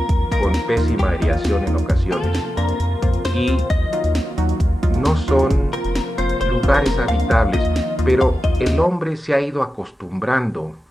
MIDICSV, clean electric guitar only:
0, 0, Header, 1, 2, 480
1, 0, Start_track
1, 0, Tempo, 451128
1, 98, Time_signature, 4, 2, 24, 8
1, 9429, End_track
2, 0, Start_track
2, 0, Title_t, "Clean electric guitar"
2, 0, Program_c, 0, 27
2, 0, Note_on_c, 0, 70, 93
2, 325, Note_off_c, 0, 70, 0
2, 338, Note_on_c, 0, 70, 86
2, 784, Note_off_c, 0, 70, 0
2, 1057, Note_on_c, 0, 67, 107
2, 1293, Note_off_c, 0, 67, 0
2, 1297, Note_on_c, 0, 65, 96
2, 1744, Note_off_c, 0, 65, 0
2, 2257, Note_on_c, 0, 69, 84
2, 2732, Note_off_c, 0, 69, 0
2, 2737, Note_on_c, 0, 70, 89
2, 3414, Note_off_c, 0, 70, 0
2, 3458, Note_on_c, 0, 72, 91
2, 3933, Note_off_c, 0, 72, 0
2, 3938, Note_on_c, 0, 75, 102
2, 4384, Note_off_c, 0, 75, 0
2, 6098, Note_on_c, 0, 70, 82
2, 6573, Note_off_c, 0, 70, 0
2, 6577, Note_on_c, 0, 72, 89
2, 6801, Note_off_c, 0, 72, 0
2, 6817, Note_on_c, 0, 72, 94
2, 7152, Note_off_c, 0, 72, 0
2, 7177, Note_on_c, 0, 70, 86
2, 7532, Note_off_c, 0, 70, 0
2, 7536, Note_on_c, 0, 77, 101
2, 8012, Note_off_c, 0, 77, 0
2, 8016, Note_on_c, 0, 75, 90
2, 8463, Note_off_c, 0, 75, 0
2, 8737, Note_on_c, 0, 77, 108
2, 8802, Note_off_c, 0, 77, 0
2, 8978, Note_on_c, 0, 75, 97
2, 9424, Note_off_c, 0, 75, 0
2, 9429, End_track
0, 0, End_of_file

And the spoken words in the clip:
con pésima aireación en ocasiones y no son lugares habitables, pero el hombre se ha ido acostumbrando